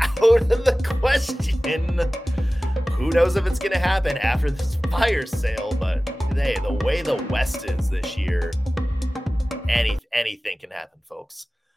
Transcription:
0.06 sub bass G1, synth pluck C4
0.17 synth pluck C4, closed hi-hat, percussion blips
0.30 sub bass C2
0.41 synth pluck C4, kick
0.55 synth pluck C4, closed hi-hat, percussion blips
0.66 sub bass C2, closed hi-hat
0.79 sub bass D2, synth pluck C4, closed hi-hat
0.90 synth pluck C4, kick, cross-stick, percussion blips
1.04 sub bass C2
1.15 synth pluck C4, closed hi-hat
1.29 synth pluck C4, closed hi-hat, percussion blips
1.40 sub bass C2, kick
1.53 synth pluck C4, closed hi-hat
1.64 synth pluck C4, closed hi-hat, percussion blips
1.78 sub bass C2
1.89 synth pluck C4, kick
2.02 sub bass G1, synth pluck C4, percussion blips
2.13 closed hi-hat, percussion blips
2.27 sub bass C2, synth pluck C4, closed hi-hat
2.38 synth pluck C4, kick, percussion blips
2.52 sub bass C2, closed hi-hat
2.62 sub bass C2, synth pluck C4, closed hi-hat, percussion blips
2.76 synth pluck C4, percussion blips
2.87 kick, cross-stick
3.01 sub bass C2, synth pluck C4
3.12 sub bass C2, synth pluck C4, closed hi-hat, percussion blips
3.25 sub bass C2, closed hi-hat
3.36 sub bass C2, synth pluck C4, kick
3.50 synth pluck C4, closed hi-hat, percussion blips
3.61 closed hi-hat, percussion blips
3.74 sub bass C2, synth pluck C4, closed hi-hat
3.85 synth pluck C4, kick, percussion blips
3.99 sub bass G1
4.10 synth pluck C4, closed hi-hat, percussion blips
4.24 sub bass C2, synth pluck C4, percussion blips
4.35 kick
4.48 synth pluck C4, closed hi-hat
4.59 sub bass C2, synth pluck C4, closed hi-hat, percussion blips
4.73 sub bass D2, closed hi-hat
4.84 synth pluck C4, kick, cross-stick
4.97 sub bass C2, synth pluck C4, percussion blips
5.08 closed hi-hat
5.22 synth pluck C4, closed hi-hat
5.33 sub bass C2, synth pluck C4, kick, percussion blips
5.47 closed hi-hat
5.58 synth pluck C4, closed hi-hat, percussion blips
5.71 sub bass C2, synth pluck C4, closed hi-hat, percussion blips
5.82 kick
5.96 sub bass G1, synth pluck C4
6.07 synth pluck C4, closed hi-hat, percussion blips
6.20 sub bass C2, closed hi-hat, percussion blips
6.31 synth pluck C4, kick
6.45 synth pluck C4, closed hi-hat, percussion blips
6.56 sub bass G1, closed hi-hat, percussion blips
6.69 sub bass A#1, synth pluck C4
6.80 synth pluck G3, kick, cross-stick, percussion blips
7.05 synth pluck C4, closed hi-hat, zap
7.19 synth pluck C4, closed hi-hat, percussion blips
7.30 sub bass C2, synth pluck C4, kick, percussion blips
7.43 closed hi-hat
7.54 synth pluck C4, closed hi-hat, percussion blips
7.68 sub bass C2, synth pluck C4, closed hi-hat, percussion blips
7.79 kick
7.92 sub bass G1, synth pluck C4
8.03 synth pluck C4, closed hi-hat, percussion blips
8.17 sub bass C2
8.28 synth pluck C4, kick
8.42 synth pluck C4, closed hi-hat, percussion blips
8.53 sub bass C2, closed hi-hat
8.66 sub bass D2, synth pluck C4, closed hi-hat
8.77 synth pluck C4, kick, cross-stick, percussion blips
8.91 sub bass C2
9.02 synth pluck C4, closed hi-hat
9.15 synth pluck C4, closed hi-hat, percussion blips
9.26 sub bass C2, kick
9.40 synth pluck C4, closed hi-hat
9.51 synth pluck C4, closed hi-hat, percussion blips
9.65 sub bass C2
9.76 synth pluck C4, kick
9.89 sub bass G1, synth pluck C4, percussion blips

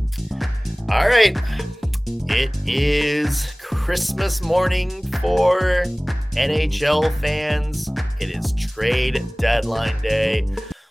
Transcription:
0.08 shaker
0.18 fingered electric bass A1, open hi-hat, shaker
0.31 fingered electric bass C2, closed hi-hat, shaker
0.41 kick, clap, shaker
0.55 closed hi-hat, shaker
0.65 fingered electric bass A1, open hi-hat, shaker
0.78 fingered electric bass A1, closed hi-hat, shaker
0.89 kick, closed hi-hat, shaker
1.02 shaker
1.12 open hi-hat, shaker
1.25 fingered electric bass C2, closed hi-hat, shaker
1.36 kick, clap, closed hi-hat, shaker
1.49 fingered electric bass D2, closed hi-hat, shaker
1.59 fingered electric bass A#1, cross-stick, open hi-hat, shaker
1.73 shaker
1.83 fingered electric bass A#1, kick, closed hi-hat, shaker
1.96 muted fingered electric bass stroke, shaker
2.07 fingered electric bass A#2, open hi-hat, shaker
2.20 fingered electric bass F1, closed hi-hat, shaker
2.30 kick, clap, shaker
2.43 closed hi-hat, shaker
2.54 fingered electric bass G1, open hi-hat, shaker
2.67 fingered electric bass G2, closed hi-hat, shaker
2.77 kick, closed hi-hat, shaker
2.91 shaker
3.01 cross-stick, open hi-hat, shaker
3.14 closed hi-hat, shaker
3.25 kick, clap, closed hi-hat, shaker
3.38 closed hi-hat, shaker
3.48 open hi-hat, shaker
3.61 shaker
3.72 fingered electric bass D2, kick, closed hi-hat, shaker
3.85 shaker
3.95 fingered electric bass A1, open hi-hat, shaker
4.08 fingered electric bass C2, closed hi-hat, shaker
4.19 kick, clap, shaker
4.32 closed hi-hat, shaker
4.43 fingered electric bass A1, open hi-hat, shaker
4.56 fingered electric bass A1, closed hi-hat, shaker
4.66 kick, closed hi-hat, shaker
4.80 shaker
4.90 open hi-hat, shaker
5.03 fingered electric bass C2, closed hi-hat, shaker
5.14 kick, clap, closed hi-hat, shaker
5.26 fingered electric bass D2, closed hi-hat, shaker
5.37 fingered electric bass A#1, cross-stick, open hi-hat, shaker
5.50 shaker
5.61 fingered electric bass A#1, kick, closed hi-hat, shaker
5.74 muted fingered electric bass stroke, shaker
5.84 fingered electric bass A#2, open hi-hat, shaker
5.98 fingered electric bass F1, closed hi-hat, shaker
6.08 kick, clap, shaker
6.21 closed hi-hat, shaker
6.32 fingered electric bass G1, open hi-hat, shaker
6.45 fingered electric bass G2, closed hi-hat, shaker
6.55 kick, closed hi-hat, shaker
6.69 shaker
6.79 open hi-hat, shaker
6.92 fingered electric bass F2, closed hi-hat, shaker
7.03 kick, clap, closed hi-hat, shaker
7.16 fingered electric bass G1, closed hi-hat, shaker
7.26 fingered electric bass G1, open hi-hat, shaker
7.40 shaker
7.50 fingered electric bass D2, kick, closed hi-hat, shaker
7.64 shaker
7.74 fingered electric bass A1, open hi-hat, shaker
7.87 fingered electric bass C2, closed hi-hat, shaker
7.97 kick, clap, shaker
8.10 closed hi-hat, shaker
8.21 fingered electric bass A1, open hi-hat, shaker
8.34 fingered electric bass A1, closed hi-hat, shaker
8.44 kick, closed hi-hat, shaker
8.58 shaker
8.68 open hi-hat, shaker
8.81 fingered electric bass C2, closed hi-hat, shaker
8.92 kick, clap, closed hi-hat, shaker
9.04 fingered electric bass D2, closed hi-hat, shaker
9.15 fingered electric bass A#1, cross-stick, open hi-hat, shaker
9.29 shaker
9.39 fingered electric bass A#1, kick, closed hi-hat, shaker
9.52 muted fingered electric bass stroke, shaker
9.62 fingered electric bass A#2, open hi-hat, shaker
9.75 fingered electric bass F1, cross-stick, clap, closed hi-hat, shaker
9.86 kick, clap, shaker
9.99 closed hi-hat, shaker
10.10 fingered electric bass G1, open hi-hat, shaker
10.23 fingered electric bass G2, closed hi-hat, shaker
10.33 kick, closed hi-hat, shaker
10.47 shaker
10.57 cross-stick, open hi-hat, shaker

